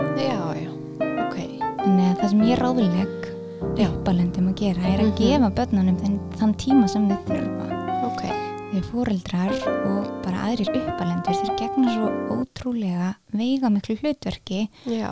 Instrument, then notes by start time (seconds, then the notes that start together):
grand piano
0.00 C3 D#3 A#3 D4 D5
0.99 A#3 C4 D4 D#4 D#5
1.17 F4 F5
1.61 A4 A5
1.79 G4 G5
2.19 F4 F5
2.40 G2 F3 G3 A#3 E4 E5
2.81 D4 D5
3.01 A#3 A#4
3.61 C2 G2 D3 E3 G3 A#3
4.85 F2 D3 G3 A3 D4 D5
5.87 D3 F3 G3
6.70 G4 G5
7.10 F4 F5
7.26 G#2 F#3 C4 D#5
7.31 D#4
7.70 F4 F5
7.88 F#4 F#5
8.30 G#4 G#5
9.48 C4 C5
9.62 G2 G3 A3 C5
9.67 A#3 C4 D4 F4 D5
10.67 D#4 D#5
10.87 F4 F5
11.27 G4 G5
11.48 G4 G5
11.86 F4 F5
12.03 G2 G3 A3 A#3 C4 D4 F4
12.07 D5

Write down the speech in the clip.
já, já, ok Þannig að það sem ég ráðileg Já. uppalendum að gera er að Mhm. gefa börnunum þann, þann tíma sem þau þurfa. ok, Því að fóreldrar og bara aðrir uppalendur þeir gegna svo ótrúlega veiga miklu hlutverki já